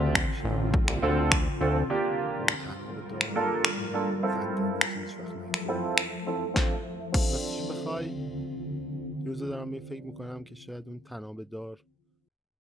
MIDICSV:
0, 0, Header, 1, 5, 480
1, 0, Start_track
1, 0, Key_signature, -1, "minor"
1, 0, Tempo, 582524
1, 1566, Time_signature, 4, 2, 24, 8
1, 10123, End_track
2, 0, Start_track
2, 0, Title_t, "Grand piano"
2, 0, Program_c, 0, 0
2, 0, Note_on_c, 0, 60, 83
2, 0, Note_on_c, 0, 62, 74
2, 0, Note_on_c, 0, 65, 75
2, 0, Note_on_c, 0, 67, 91
2, 126, Note_off_c, 0, 60, 0
2, 127, Note_off_c, 0, 62, 0
2, 128, Note_off_c, 0, 65, 0
2, 128, Note_off_c, 0, 67, 0
2, 844, Note_on_c, 0, 60, 83
2, 845, Note_on_c, 0, 62, 75
2, 846, Note_on_c, 0, 65, 79
2, 847, Note_on_c, 0, 69, 90
2, 1085, Note_off_c, 0, 60, 0
2, 1086, Note_off_c, 0, 62, 0
2, 1087, Note_off_c, 0, 65, 0
2, 1087, Note_off_c, 0, 69, 0
2, 1324, Note_on_c, 0, 60, 73
2, 1325, Note_on_c, 0, 62, 67
2, 1326, Note_on_c, 0, 65, 66
2, 1328, Note_on_c, 0, 69, 82
2, 1445, Note_off_c, 0, 60, 0
2, 1446, Note_off_c, 0, 62, 0
2, 1446, Note_off_c, 0, 65, 0
2, 1447, Note_off_c, 0, 69, 0
2, 1564, Note_on_c, 0, 58, 77
2, 1565, Note_on_c, 0, 62, 74
2, 1566, Note_on_c, 0, 65, 73
2, 1567, Note_on_c, 0, 67, 87
2, 2046, Note_off_c, 0, 58, 0
2, 2047, Note_off_c, 0, 62, 0
2, 2047, Note_off_c, 0, 65, 0
2, 2048, Note_off_c, 0, 67, 0
2, 2764, Note_on_c, 0, 58, 84
2, 2765, Note_on_c, 0, 62, 74
2, 2766, Note_on_c, 0, 65, 75
2, 2768, Note_on_c, 0, 69, 89
2, 3006, Note_off_c, 0, 58, 0
2, 3006, Note_off_c, 0, 62, 0
2, 3007, Note_off_c, 0, 65, 0
2, 3008, Note_off_c, 0, 69, 0
2, 3245, Note_on_c, 0, 58, 68
2, 3246, Note_on_c, 0, 62, 65
2, 3248, Note_on_c, 0, 65, 67
2, 3249, Note_on_c, 0, 69, 76
2, 3366, Note_off_c, 0, 58, 0
2, 3366, Note_off_c, 0, 62, 0
2, 3367, Note_off_c, 0, 65, 0
2, 3368, Note_off_c, 0, 69, 0
2, 3485, Note_on_c, 0, 60, 77
2, 3486, Note_on_c, 0, 64, 71
2, 3487, Note_on_c, 0, 65, 72
2, 3489, Note_on_c, 0, 69, 83
2, 3967, Note_off_c, 0, 60, 0
2, 3967, Note_off_c, 0, 64, 0
2, 3968, Note_off_c, 0, 65, 0
2, 3969, Note_off_c, 0, 69, 0
2, 4684, Note_on_c, 0, 60, 80
2, 4685, Note_on_c, 0, 64, 76
2, 4686, Note_on_c, 0, 65, 76
2, 4688, Note_on_c, 0, 69, 87
2, 4926, Note_off_c, 0, 60, 0
2, 4926, Note_off_c, 0, 64, 0
2, 4927, Note_off_c, 0, 65, 0
2, 4928, Note_off_c, 0, 69, 0
2, 5164, Note_on_c, 0, 60, 72
2, 5166, Note_on_c, 0, 64, 62
2, 5167, Note_on_c, 0, 65, 61
2, 5169, Note_on_c, 0, 69, 75
2, 5285, Note_off_c, 0, 60, 0
2, 5286, Note_off_c, 0, 64, 0
2, 5287, Note_off_c, 0, 65, 0
2, 5288, Note_off_c, 0, 69, 0
2, 5389, Note_on_c, 0, 60, 78
2, 5400, Note_on_c, 0, 62, 69
2, 5411, Note_on_c, 0, 65, 69
2, 5422, Note_on_c, 0, 69, 81
2, 5531, Note_off_c, 0, 60, 0
2, 5537, Note_off_c, 0, 62, 0
2, 5543, Note_off_c, 0, 65, 0
2, 5548, Note_off_c, 0, 69, 0
2, 5870, Note_on_c, 0, 60, 79
2, 5881, Note_on_c, 0, 62, 71
2, 5892, Note_on_c, 0, 65, 69
2, 5903, Note_on_c, 0, 69, 85
2, 8521, Note_off_c, 0, 60, 0
2, 8527, Note_off_c, 0, 62, 0
2, 8532, Note_off_c, 0, 65, 0
2, 8538, Note_off_c, 0, 69, 0
2, 10123, End_track
3, 0, Start_track
3, 0, Title_t, "Ambient pad"
3, 0, Program_c, 1, 92
3, 0, Note_on_c, 1, 50, 84
3, 0, Note_on_c, 1, 60, 75
3, 0, Note_on_c, 1, 65, 90
3, 1533, Note_off_c, 1, 50, 0
3, 1533, Note_off_c, 1, 60, 0
3, 1565, Note_on_c, 1, 70, 89
3, 1566, Note_on_c, 1, 55, 79
3, 3453, Note_off_c, 1, 65, 0
3, 3466, Note_off_c, 1, 55, 0
3, 3466, Note_off_c, 1, 70, 0
3, 3486, Note_on_c, 1, 53, 77
3, 3486, Note_on_c, 1, 69, 89
3, 3486, Note_on_c, 1, 76, 71
3, 5387, Note_off_c, 1, 53, 0
3, 5387, Note_off_c, 1, 69, 0
3, 5387, Note_off_c, 1, 76, 0
3, 5406, Note_on_c, 1, 50, 77
3, 5406, Note_on_c, 1, 60, 74
3, 5406, Note_on_c, 1, 65, 87
3, 7952, Note_off_c, 1, 50, 0
3, 7952, Note_off_c, 1, 60, 0
3, 7952, Note_off_c, 1, 65, 0
3, 10123, End_track
4, 0, Start_track
4, 0, Title_t, "Analog synth bass"
4, 0, Program_c, 2, 38
4, 0, Note_on_c, 2, 38, 107
4, 210, Note_off_c, 2, 38, 0
4, 367, Note_on_c, 2, 33, 94
4, 648, Note_off_c, 2, 33, 0
4, 727, Note_on_c, 2, 36, 90
4, 820, Note_off_c, 2, 36, 0
4, 846, Note_on_c, 2, 38, 101
4, 1222, Note_off_c, 2, 38, 0
4, 1326, Note_on_c, 2, 38, 91
4, 1514, Note_off_c, 2, 38, 0
4, 10123, End_track
5, 0, Start_track
5, 0, Title_t, "Drums"
5, 126, Note_on_c, 9, 36, 101
5, 127, Note_on_c, 9, 26, 101
5, 208, Note_off_c, 9, 36, 0
5, 210, Note_off_c, 9, 26, 0
5, 608, Note_on_c, 9, 36, 113
5, 690, Note_off_c, 9, 36, 0
5, 726, Note_on_c, 9, 26, 74
5, 808, Note_off_c, 9, 26, 0
5, 1085, Note_on_c, 9, 26, 113
5, 1086, Note_on_c, 9, 36, 102
5, 1167, Note_off_c, 9, 26, 0
5, 1169, Note_off_c, 9, 36, 0
5, 2047, Note_on_c, 9, 26, 100
5, 2129, Note_off_c, 9, 26, 0
5, 2645, Note_on_c, 9, 26, 70
5, 2727, Note_off_c, 9, 26, 0
5, 3004, Note_on_c, 9, 26, 105
5, 3087, Note_off_c, 9, 26, 0
5, 3967, Note_on_c, 9, 26, 98
5, 4049, Note_off_c, 9, 26, 0
5, 4565, Note_on_c, 9, 26, 69
5, 4648, Note_off_c, 9, 26, 0
5, 4924, Note_on_c, 9, 26, 104
5, 5007, Note_off_c, 9, 26, 0
5, 5406, Note_on_c, 9, 36, 96
5, 5406, Note_on_c, 9, 38, 76
5, 5488, Note_off_c, 9, 36, 0
5, 5488, Note_off_c, 9, 38, 0
5, 5886, Note_on_c, 9, 36, 101
5, 5886, Note_on_c, 9, 49, 79
5, 5968, Note_off_c, 9, 36, 0
5, 5968, Note_off_c, 9, 49, 0
5, 10123, End_track
0, 0, End_of_file